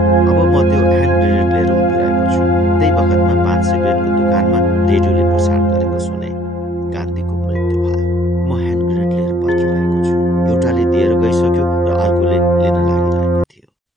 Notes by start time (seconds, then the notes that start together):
Already playing: F2 F3 G#3 F4 C5 F5 G#5
5.92 F2 F3
7.55 A#4
9.48 G#4